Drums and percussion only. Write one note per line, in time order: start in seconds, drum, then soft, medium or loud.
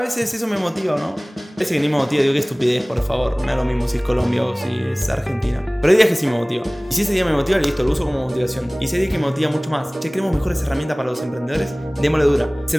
0.55 snare medium
0.75 snare medium
0.96 snare medium
1.17 snare medium
1.36 snare medium
1.57 snare medium
1.77 snare medium
1.98 snare medium
2.18 snare medium
2.38 snare medium
2.60 snare medium
2.79 snare medium
2.97 kick medium
2.97 closed hi-hat medium
3.38 closed hi-hat soft
3.80 closed hi-hat soft
4.20 snare medium
4.20 closed hi-hat medium
4.61 closed hi-hat soft
5.01 kick medium
5.01 closed hi-hat medium
5.42 kick medium
5.42 snare soft
5.42 closed hi-hat medium
5.83 closed hi-hat soft
6.24 closed hi-hat soft
6.64 snare medium
6.64 closed hi-hat medium
7.05 closed hi-hat soft
7.46 closed hi-hat soft
7.87 kick medium
7.87 closed hi-hat medium
8.29 closed hi-hat soft
8.69 closed hi-hat soft
9.10 snare medium
9.10 closed hi-hat medium
9.51 closed hi-hat soft
9.92 closed hi-hat medium
10.33 kick medium
10.33 closed hi-hat medium
10.74 closed hi-hat soft
11.14 closed hi-hat medium
11.54 snare medium
11.54 closed hi-hat medium
11.95 closed hi-hat medium
12.36 closed hi-hat medium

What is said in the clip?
veces eso me motiva, ¿no? Ese que ni me motiva, digo, qué estupidez, por favor. Me da lo mismo si es Colombia o si es Argentina. Pero hay días que sí me motiva. Y si ese día me motiva, listo, lo uso como motivación. Y si hay día que me motiva mucho más, che, queremos mejores herramientas para los emprendedores, démosle dura. Se